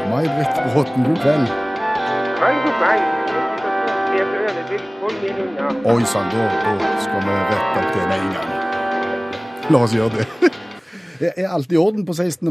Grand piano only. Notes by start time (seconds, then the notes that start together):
Already playing: F3 A3 B3 G5
0.27 F5
0.45 G5
0.55 E3 F#3 C4 F#5